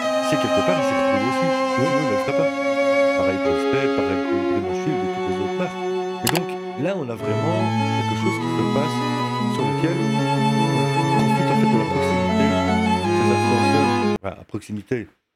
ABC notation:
X:1
M:6/8
L:1/16
Q:3/8=51
K:C#phr
V:1 name="Violin"
g6 g3 f3 | ^e6 e6 | a8- a3 z | [K:A] e2 g2 a c' b6 |
a12 | c2 e2 f a g6 |]
V:2 name="Violin"
^d4 c2 ^B6 | c6 G4 ^E2 | F8- F2 z2 | [K:A] A6 G6 |
A12- | A6 ^E6 |]
V:3 name="Cello"
^d4 c2 ^B6 | c6 G4 ^E2 | F8- F2 z2 | [K:A] A,,6 B,,6 |
C,12 | F,,6 G,,6 |]
V:4 name="Viola"
^B,12 | C12 | F,8- F,3 z | [K:A] C, E, A, C A, E, E, G, B, D B, G, |
C, E, A, C A, E, C, E, A, C A, E, | C, F, A, C A, F, ^E, G, B, C B, G, |]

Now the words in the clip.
c'est quelque part, ils s'y retrouvent aussi. Oui. Sinon, ils ne le feraient pas. Pareil pour Display, pareil pour Bruno Shield et toutes les autres marques. Mais donc, là, on a vraiment quelque chose qui se passe sur lequel on, ils profitent en fait de la proximité de ces influenceurs, à proximité,